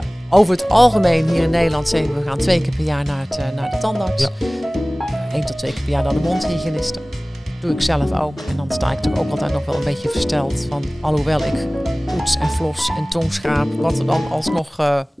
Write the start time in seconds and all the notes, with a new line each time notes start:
0.02 B1, kick, ride
0.36 G#1, kick, hi-hat pedal, ride
0.58 C#5, ride
0.69 A1, kick, ride
0.93 E5
1.03 B1 C#5, kick, hi-hat pedal, ride
1.15 snare
1.26 C#5, snare
1.35 C#2 B3 C#4 E4 F#4, kick, ride
1.40 B4
1.48 A1
1.60 F#1 A4
1.71 A1, kick, hi-hat pedal, ride
1.91 A#3 D4 E4 A4
1.97 G#4
2.05 A#1 A4, kick, ride
2.38 C2 A#3 D4 E4 A4, kick, hi-hat pedal, ride
2.61 ride
2.72 D2, kick, ride
3.06 F#2, kick, hi-hat pedal, ride
3.31 D#5
3.40 B2, kick, ride
3.62 F#5
3.73 A#2 D#5, kick, hi-hat pedal, ride
3.95 D#5, ride
4.07 G#2 C#5, kick, ride
4.41 D#2 A#3 B3 C#4 F#4, kick, hi-hat pedal, ride
4.62 E5, ride
4.74 C#2 E3 G#3 B3 D#4, kick, ride
5.01 G#5
5.08 B1, kick, hi-hat pedal, ride
5.13 E5
5.31 E5, ride
5.42 A#1 D#5, kick, ride
5.65 snare
5.76 C#2, kick, hi-hat pedal, ride
5.99 D#5
6.10 B1 F#3 G#3 C#4 D#4, kick, ride
6.23 snare
6.32 F#5, muted upright bass stroke, snare
6.44 F#1 D#5, kick, hi-hat pedal, ride
6.66 muted upright bass stroke, ride
6.76 G#1 B4, kick, ride
7.12 A#1, kick, hi-hat pedal, ride
7.34 ride
7.46 B1, kick, ride
7.68 F#3 G#3 C#4 D#4
7.79 C#2, kick, hi-hat pedal, ride
8.01 F#3 G#3 C#4 F#4
8.13 D#2, high tom
8.37 snare
8.47 F#2, floor tom, hi-hat pedal
8.70 D#5, floor tom
8.81 B2, kick, snare, ride
8.92 G#2
9.03 F#2 F#3 G#3 C#4 D#4 F#5, kick
9.15 A#2 D#5, kick, hi-hat pedal, ride
9.37 D#5, muted upright bass stroke, ride
9.49 D#2 C#5, kick, ride
9.71 B4, snare
9.82 F#2, kick, hi-hat pedal, ride
10.04 A#4, muted upright bass stroke, ride
10.15 E2 F3 G#3 B3 D4 B4, kick, ride
10.50 B1, kick, hi-hat pedal, ride
10.72 muted upright bass stroke, ride
10.83 E1, kick, ride
11.17 G#1, kick, hi-hat pedal, ride
11.39 E5, snare, ride
11.51 A1 E3 F#3 B3 C#4
11.74 C#5
11.85 B1 E5, kick, hi-hat pedal, ride
12.07 F#5, snare
12.19 C#2 G#5, kick, ride
12.42 A5, snare
12.54 E2, kick, hi-hat pedal, ride
12.78 B5
12.87 F#2 A5, kick, ride
13.21 G2, kick, hi-hat pedal, ride
13.43 E3 A3 A#3 D4, muted upright bass stroke, ride
13.55 A2, kick, ride
13.78 E3 A3 A#3 D4
13.89 C3, kick, hi-hat pedal, ride
14.12 G#5, snare, ride
14.23 B2
14.45 F#3 G#3 C#4 D#4 B5, muted upright bass stroke